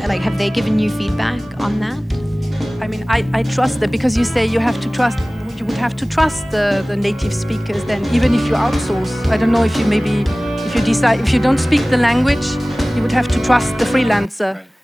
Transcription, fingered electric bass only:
X:1
M:4/4
L:1/8
Q:"Swing" 1/4=118
K:C
V:1 name="Fingered electric bass" clef=bass
C,,2 A,,,2 A,,, B,,, C,, A,,, | _A,,,2 _B,,,2 C,,2 D,, ^F,,, | F,,,2 C,,2 A,,, B,,, C,, _A,,, | G,,,2 C,,2 A,,,2 G,,, _E,, |
[K:D] D,,2 B,,,2 D,, E,, D,, C,, | _B,,,2 =C,,2 D,, E,, A,,, ^G,,, | G,,,2 A,,,2 B,,, G,,, B,,, _B,,, |]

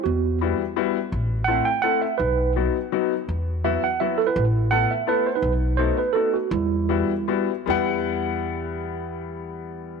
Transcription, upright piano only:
X:1
M:3/4
L:1/8
Q:"Swing" 1/4=166
K:Em
V:1 name="Upright piano"
z2 [G,B,EF] z [G,B,EF] z | z2 [A,CEA] z [A,CEA] z | z2 [F,B,^DF] z [F,B,DF] z | z2 [F,B,EF] z [F,B,EF] z |
z2 [A,B,EA] z [A,B,EA] z | z2 [A,B,^DF] z [A,B,DF] z | z2 [G,B,EF] z [G,B,EF] z | [G,B,Ef]6- |
[G,B,Ef]6 |]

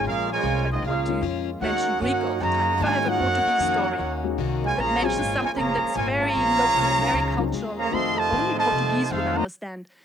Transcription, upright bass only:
X:1
M:4/4
L:1/8
Q:"Swing" 1/4=152
K:Bbm
V:1 name="Upright bass" clef=bass
B,,,2 C,,2 D,,2 F,,2 | E,,2 =G,,2 _G,,2 A,,2 | G,, z F,,2 E,,2 C,,2 | B,,,2 A,,, z G,,, z A,,,2 |
B,,,2 C,,2 D,,2 E,,2 | F,,2 =A,,2 C,2 F,,2 |]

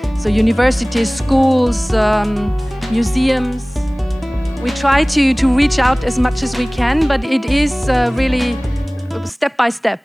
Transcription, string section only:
X:1
M:4/4
L:1/8
Q:1/4=129
K:Bm
V:1 name="String section"
[D,B,c]8 | [F,^A,C]8 | [D,B,c]8 | [E,G,EB]6 z2 |
[D,B,c]8 |]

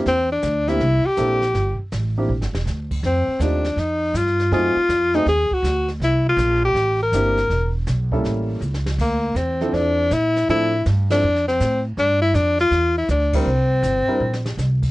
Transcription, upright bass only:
X:1
M:4/4
L:1/8
Q:"Swing" 1/4=161
K:Cmix
V:1 name="Upright bass" clef=bass
E,,2 D,,2 C,, z B,,,2 | G,,, z A,,,2 (3B,,, G,,, E,,, D,,2 | F,, z _E,,2 F,,2 G,,2 | ^F,, z =F,,2 ^D,, z =D,,2 |
C,,2 B,,,2 A,,,2 G,,,2 | E,,,2 =B,,,2 A,,,2 ^C,,2 | D,,2 E,,2 F,,2 B,,2 | A,,2 G,,2 F,,2 A,,2 |
G,,2 F,,2 E,,2 D,,2 | C,,2 G,,, z B,,,2 C,,2 |]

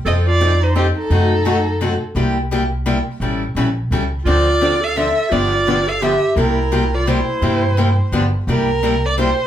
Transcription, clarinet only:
X:1
M:3/4
L:1/8
Q:"Swing" 1/4=171
K:Cmix
V:1 name="Clarinet"
A F2 _E C E- | _E4- E z | z6 | z6 |
F3 A A2 | F3 A G2 | E3 F E2- | E4 z2 |
z6 |]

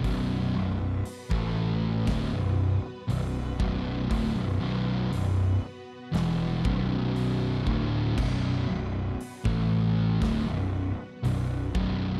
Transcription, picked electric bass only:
X:1
M:4/4
L:1/16
Q:1/4=59
K:Bm
V:1 name="Picked electric bass" clef=bass
B,,,,2 B,,,,2 z A,,,3 D,,, B,,,,2 z B,,,,2 B,,,,2 | D,,, B,,,, B,,,,2 B,,,,2 z2 E,,,2 B,,,,4 D,,,2 | B,,,,2 B,,,,2 z A,,,3 D,,, B,,,,2 z B,,,,2 B,,,,2 |]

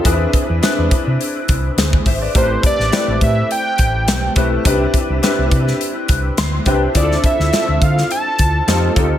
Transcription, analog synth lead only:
X:1
M:4/4
L:1/8
Q:"Swing 16ths" 1/4=104
K:Ddor
V:1 name="Analog synth lead"
z8 | c d2 e g3 z | z8 | d e2 f a3 z |]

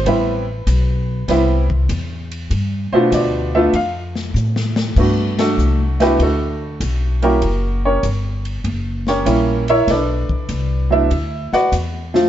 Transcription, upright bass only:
X:1
M:4/4
L:1/8
Q:"Swing" 1/4=98
K:Gmix
V:1 name="Upright bass" clef=bass
A,,,2 B,,,2 C,,2 E,,2 | G,, z D,,2 F,,2 A,,2 | [K:G] G,,2 C,,2 D,,2 B,,,2 | F,,,2 G,,,2 F,,,2 ^A,,,2 |
B,,, z C,,2 D,, z E,,2 |]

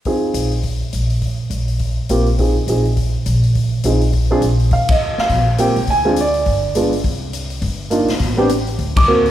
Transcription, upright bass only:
X:1
M:4/4
L:1/8
Q:"Swing" 1/4=206
K:Bbmix
V:1 name="Upright bass" clef=bass
z2 B,,,3 z B,,,2- | B,,, z B,,,3 z B,,,2- | B,,, z B,,,3 z B,,,2- | B,,, z B,,,3 z B,,,2 |
E,,3 z B,,,3 C,, | D,,4 G,,,4 | C,,4 G,,,3 z | =A,,,4 D,,4 |]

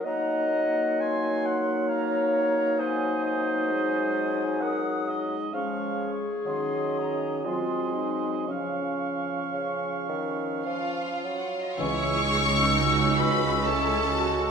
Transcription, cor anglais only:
X:1
M:3/4
L:1/8
Q:1/4=65
K:Db
V:1 name="Cor anglais"
g2 a g f2 | e e3 g e | f z e2 e2 | f4- f z |
[K:C#m] c6 |]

